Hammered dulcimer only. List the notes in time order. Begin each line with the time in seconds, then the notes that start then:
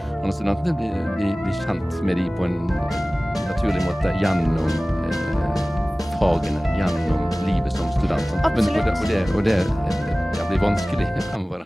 0.00 A3 D4 F4
0.35 A3 D4 F4
0.67 A3 D4 F4
0.89 G#3 B3 E4
1.23 G#3 B3 E4
1.57 G#3 B3 E4
1.80 G#3 B3 E4
2.13 G#3 B3 E4
2.46 G#3 B3 E4
2.69 A3 D4 F4
3.02 A3 D4 F4
3.35 A3 D4 F4
3.57 A3 D4 F4
3.90 A3 D4 F4
4.24 A3 D4 F4
4.45 G#3 B3 E4
4.78 G#3 B3 E4
5.13 G#3 B3 E4
5.34 A3 D4 F4
5.66 A3 D4 F4
5.99 A3 D4 F4
6.21 A3 D4 F4
6.54 A3 D4 F4
6.87 A3 D4 F4
7.08 A3 C4 F4
7.41 A3 C4 F4
7.74 A3 C4 F4
7.95 A3 D4 F4
8.28 A3 D4 F4
8.61 A3 D4 F4
8.83 G#3 B3 E4
9.14 G#3 B3 E4
9.46 G#3 B3 E4
9.69 A3 D4 F4
10.01 A3 D4 F4
10.33 A3 D4 F4
10.55 A3 C4 F4
10.88 A3 C4 F4
11.21 A3 C4 F4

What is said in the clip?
andre studentene bli, bli, bli kjent med de på en uh, naturlig måte gjennom uh, fagene, gjennom livet som student. Sant? Absolutt. Men, og det, og det, og det ja, blir vanskelig fremover.